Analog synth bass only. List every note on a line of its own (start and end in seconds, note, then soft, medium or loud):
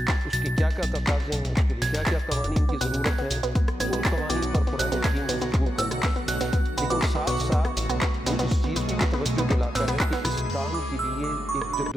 0.33 0.44 B1 medium
0.46 0.56 B1 medium
0.83 0.93 B1 medium
0.95 1.05 B1 medium
1.32 1.43 B1 medium
1.45 1.55 B1 medium
1.82 1.96 B1 medium
1.95 2.05 F#1 medium
2.31 2.42 B1 medium
2.44 2.54 F#1 medium
2.81 2.92 B1 medium
2.94 3.04 B1 medium
3.31 3.41 B1 medium
3.43 3.53 B1 medium
3.80 3.91 A1 medium
3.93 4.03 B1 medium
4.30 4.40 B1 medium
4.42 4.53 B1 medium
4.79 4.90 B1 medium
4.92 5.02 B1 medium
5.29 5.39 B1 medium
5.42 5.52 B1 medium
5.78 5.89 A1 medium
5.91 6.01 B1 medium
6.28 6.39 B1 loud
6.41 6.51 B1 medium
6.78 6.88 B1 medium
6.90 7.01 B1 medium
7.27 7.38 B1 medium
7.40 7.50 B1 medium
7.77 7.87 A1 medium
7.90 8.00 B1 medium
8.26 8.37 B1 loud
8.39 8.49 B1 medium
8.76 8.87 B1 medium
8.89 8.99 B1 medium
9.26 9.36 B1 medium
9.38 9.48 B1 medium
9.75 9.86 A1 medium
9.88 9.98 B1 medium
10.25 10.35 B1 loud
10.37 10.48 B1 medium